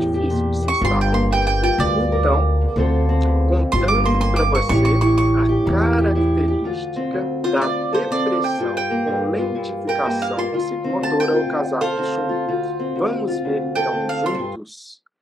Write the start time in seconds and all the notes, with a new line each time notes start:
Already playing: E2 A2 E4 G4
0.14 G4
0.30 A#2
0.62 A2
0.68 C#6
0.81 G1 G2 F4 C6
1.01 G5
1.12 A#3 C6
1.31 G2 G5
1.47 G5
1.63 F4 G5
1.78 D2 G2 D5
2.12 A#4
2.28 F2
2.61 E2
2.76 D2 D3 C4 F4 A4
3.09 C4
3.25 E2
3.57 F2
3.72 G1 G2 F4 C6
3.88 D6
4.05 A#3 C6
4.21 F2 C6
4.36 D6
4.51 G2 C#6
4.69 A1 A2 C#4 E4 G4 C#6
4.85 C#6
5.01 E4 C#6
5.17 A2 C#6
5.49 G4
5.65 E2 A2
5.99 G4
6.15 A2 E4
6.48 G4
6.64 D2 F4
6.96 C4
7.13 D2
7.44 F4 C5
7.61 D2 D5
7.93 A4 C5
8.10 D2 C4 D5
8.42 F4 G5
8.59 G2 F4
8.77 G5
8.90 A#3
9.07 G2
9.38 F4
9.55 G2
9.87 A#4 G5
10.04 G2 A#3
10.22 F5
10.37 F4 C6
10.52 D2 F4
10.84 C4
11.01 D2 A5
11.20 G5
11.32 F4
11.49 D2
11.81 A4 C5 F5
11.98 D2 C4
12.29 F4
12.48 D2 F4
12.80 C4
12.96 D2
13.28 F4
13.45 D2
13.75 A4 G5
13.92 D2 C4
14.09 F5
14.24 F4 C6
14.38 G2 F4